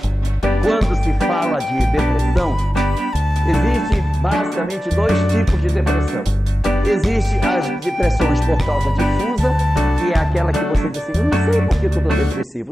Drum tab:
HH |xxxxxxxxxxxxxxxx|xxxxxxxxxxxxxxxx|xxxxxxxxxxxxxxxx|xxxxxxxxxxxxxxox|
SD |----r-------r-r-|----r-------r---|----r-------r---|----r-------r---|
BD |----o-------o---|----o-------o---|----o-------o---|----o--o----o---|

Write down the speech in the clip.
quando se fala de depressão, existe basicamente dois tipos de depressão. Existe as depressões por causa difusa, que é aquela que você diz assim, eu não sei por que eu estou depressivo,